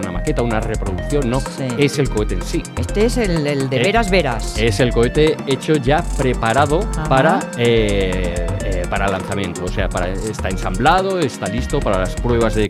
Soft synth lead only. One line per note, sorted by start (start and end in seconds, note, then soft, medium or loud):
0.03 0.40 D#5 loud
0.39 1.00 F5 loud
0.98 1.21 D#5 loud
1.22 1.71 C5 loud
1.70 1.93 A#4 medium
1.93 2.61 G#4 medium
2.89 3.56 C5 loud
3.84 4.81 F5 loud
4.79 5.04 E5 loud
5.03 5.74 D5 medium
6.22 6.60 G4 medium
6.58 7.43 A4 loud
7.41 7.65 C5 loud
7.65 8.02 D5 loud
8.01 8.60 E5 loud
8.60 8.86 D5 loud
8.84 9.33 A#4 loud
9.32 9.55 G#4 loud
9.55 10.23 F#4 medium
10.51 11.18 A#4 loud
11.46 12.43 D#5 loud
12.41 12.66 C5 loud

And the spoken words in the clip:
una maqueta, una reproducción, no es el cohete en sí. Este es el, de eh, veras veras. Es el cohete hecho ya preparado para, eh, eh, para lanzamiento. O sea, para, está ensamblado, está listo para las pruebas de